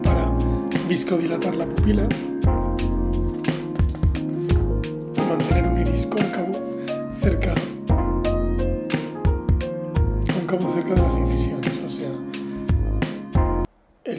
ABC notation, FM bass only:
X:1
M:4/4
L:1/16
Q:"Swing 16ths" 1/4=88
K:Bbm
V:1 name="FM bass" clef=bass
B,,,3 z6 A,,, A,,,2 z2 F,,,2 | F,,,3 z6 z A,,,2 z4 | B,,,3 z6 A,,, A,,,2 z2 F,,,2 | F,,,3 z6 z A,,,2 z4 |
B,,,3 z6 A,,, A,,,2 z2 F,,,2 |]